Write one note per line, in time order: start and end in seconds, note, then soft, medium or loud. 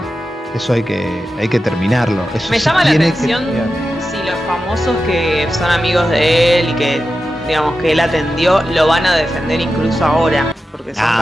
0.01 1.35 B2 soft
0.01 0.86 E4 soft
0.01 0.84 G#4 soft
0.01 0.82 B5 soft
0.84 1.34 D#4 soft
0.84 1.39 D#4 soft
0.84 1.37 B5 soft
1.38 1.64 F#4 soft
1.64 4.66 E1 soft
1.64 4.66 E2 soft
1.64 2.15 E4 soft
1.64 1.88 G#4 soft
1.64 2.39 B4 soft
1.64 1.88 E5 soft
1.64 2.38 G#5 soft
1.64 1.88 B5 soft
1.90 2.16 B4 soft
1.90 2.16 G#5 soft
2.15 2.42 D#4 soft
2.15 2.41 G#4 soft
2.15 2.41 E5 soft
2.15 2.42 B5 soft
2.41 2.50 E4 soft
2.41 2.67 B4 soft
2.41 3.19 B4 soft
2.41 2.67 G#5 soft
2.41 3.20 G#5 soft
2.41 2.68 G#5 soft
2.67 2.93 D#4 soft
2.67 2.91 G#4 soft
2.67 2.91 E5 soft
2.67 2.91 B5 soft
2.92 3.19 C#4 soft
2.92 3.18 B4 soft
2.92 3.18 G#5 soft
3.18 3.27 B3 medium
3.18 3.42 A4 soft
3.18 3.93 C#5 soft
3.18 3.42 E5 soft
3.18 3.94 A5 soft
3.18 3.42 C#6 soft
3.43 3.69 A3 medium
3.43 3.69 C#5 soft
3.43 3.69 A5 soft
3.68 3.94 C#4 medium
3.68 3.94 A4 soft
3.68 3.94 E5 soft
3.68 3.93 C#6 soft
3.93 4.44 E4 medium
3.93 4.72 C#5 soft
3.93 4.19 C#5 soft
3.93 4.19 A5 soft
3.93 4.72 A5 soft
4.19 4.42 A4 soft
4.19 4.42 E5 soft
4.19 4.42 C#6 soft
4.44 4.53 G#4 medium
4.44 4.69 C#5 soft
4.44 4.70 A5 soft
4.69 5.46 E1 soft
4.69 5.43 E2 soft
4.69 5.46 E2 soft
4.69 5.21 F#4 medium
4.69 4.93 G#4 soft
4.69 5.50 B4 soft
4.69 4.94 E5 soft
4.69 5.47 G#5 soft
4.69 4.93 B5 soft
4.95 5.21 B4 soft
4.95 5.21 G#5 soft
5.21 5.47 E4 medium
5.21 5.47 G#4 soft
5.21 5.47 E5 soft
5.21 5.48 B5 soft
5.47 6.27 A1 soft
5.47 6.27 A2 soft
5.47 5.73 F#4 medium
5.47 5.72 A4 soft
5.47 6.26 C#5 soft
5.47 6.25 F#5 soft
5.47 5.72 F#5 soft
5.47 5.72 A5 soft
5.73 6.00 F#4 soft
5.73 6.00 C#5 soft
5.73 6.00 F#5 soft
5.73 6.00 A5 soft
5.99 6.27 E4 soft
5.99 6.26 A4 soft
5.99 6.25 F#5 soft
5.99 6.27 A5 soft
6.26 7.63 B1 soft
6.26 7.00 B2 soft
6.26 7.05 D#4 medium
6.26 7.05 B4 soft
6.26 6.50 D#5 soft
6.26 6.52 D#5 soft
6.26 7.05 F#5 soft
6.26 6.51 F#5 soft
6.52 6.79 B4 soft
6.52 6.78 D#5 soft
6.52 6.80 F#5 soft
6.79 7.05 D#5 soft
6.79 7.07 D#5 soft
6.79 7.06 F#5 soft
7.05 7.14 B2 soft
7.05 7.59 D#4 soft
7.05 7.33 B4 soft
7.05 7.59 B4 soft
7.05 7.32 D#5 soft
7.05 7.59 F#5 soft
7.05 7.33 F#5 soft
7.33 7.41 C#3 soft
7.33 7.58 D#5 soft
7.33 7.59 D#5 soft
7.33 7.58 F#5 soft
7.59 7.86 D#3 soft
7.59 7.86 F#4 soft
7.59 7.86 B4 soft
7.59 7.86 D#5 soft
7.59 7.87 F#5 soft
7.86 10.52 E1 soft
7.86 10.52 E2 soft
7.86 8.39 E4 medium
7.86 8.11 G#4 soft
7.86 9.39 B4 soft
7.86 8.11 E5 soft
7.86 9.44 G#5 soft
7.86 8.12 B5 soft
8.13 8.39 B4 soft
8.13 8.39 G#5 soft
8.13 8.40 G#5 soft
8.39 8.47 D#4 medium
8.39 8.65 G#4 soft
8.39 8.65 E5 soft
8.39 8.66 B5 soft
8.65 8.90 E4 soft
8.65 8.91 B4 soft
8.65 8.91 G#5 soft
8.65 8.92 G#5 soft
8.91 9.17 D#4 soft
8.91 9.15 G#4 soft
8.91 9.15 E5 soft
8.91 9.16 B5 soft
9.17 9.42 C#4 medium
9.17 9.43 B4 soft
9.17 9.43 G#5 soft
9.42 9.67 B3 medium
9.42 9.66 E4 soft
9.42 9.66 C#5 soft
9.42 10.52 C#5 soft
9.42 10.52 A5 soft
9.42 9.66 C#6 soft
9.67 9.93 A3 medium
9.67 9.93 A4 soft
9.67 9.93 E5 soft
9.67 9.93 A5 soft
9.92 10.18 C#4 medium
9.92 10.18 E4 soft
9.92 10.17 C#5 soft
9.92 10.18 C#6 soft
10.17 10.52 E4 medium
10.17 10.43 A4 soft
10.17 10.43 E5 soft
10.17 10.44 A5 soft
10.43 10.52 E4 soft
10.43 10.52 C#5 soft
10.43 10.52 C#6 soft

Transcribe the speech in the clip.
Eso, eso hay que, hay que terminarlo. Eso Me llama la atención si los famosos que son amigos de él y que, digamos, que él atendió, lo van a defender incluso ahora, porque son Ah.